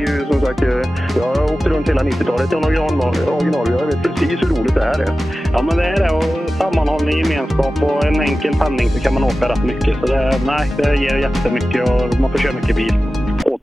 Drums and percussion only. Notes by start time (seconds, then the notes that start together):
0.07 snare, closed hi-hat
0.32 kick, open hi-hat
0.45 closed hi-hat
0.58 kick, closed hi-hat
0.84 closed hi-hat
0.96 closed hi-hat
1.09 snare, clap, closed hi-hat
1.35 kick, closed hi-hat
1.48 closed hi-hat
1.60 kick, closed hi-hat
1.86 kick, closed hi-hat
1.99 closed hi-hat
2.12 snare, clap, closed hi-hat
2.38 open hi-hat
2.50 closed hi-hat
2.63 kick, closed hi-hat
2.89 closed hi-hat
3.01 closed hi-hat
3.15 snare, clap, closed hi-hat
3.40 closed hi-hat
3.53 closed hi-hat
3.66 closed hi-hat
3.91 closed hi-hat
4.04 closed hi-hat
4.17 snare, clap, closed hi-hat
4.42 kick, open hi-hat
4.56 closed hi-hat
4.68 kick, closed hi-hat
4.94 closed hi-hat
5.07 closed hi-hat
5.20 snare, clap, closed hi-hat
5.45 kick, closed hi-hat
5.58 closed hi-hat
5.71 kick, closed hi-hat
5.96 kick, closed hi-hat
6.09 closed hi-hat
6.22 snare, clap, closed hi-hat
6.48 open hi-hat
6.61 closed hi-hat
6.73 kick, closed hi-hat
6.99 closed hi-hat
7.12 closed hi-hat
7.25 snare, clap, closed hi-hat
7.50 kick, closed hi-hat
7.63 closed hi-hat
7.76 closed hi-hat
8.02 kick, closed hi-hat
8.14 closed hi-hat
8.27 snare, clap, closed hi-hat
8.53 kick, open hi-hat
8.66 closed hi-hat
8.78 kick, closed hi-hat, crash
9.04 closed hi-hat
9.30 snare, clap, closed hi-hat
9.55 closed hi-hat
9.81 kick, closed hi-hat
10.07 closed hi-hat
10.32 snare, clap, closed hi-hat
10.58 open hi-hat
10.84 kick, closed hi-hat
11.09 closed hi-hat
11.35 snare, clap, closed hi-hat
11.61 closed hi-hat
11.86 kick, closed hi-hat
12.12 kick, closed hi-hat
12.38 snare, clap, closed hi-hat
12.63 kick, open hi-hat
12.89 kick, closed hi-hat
13.14 closed hi-hat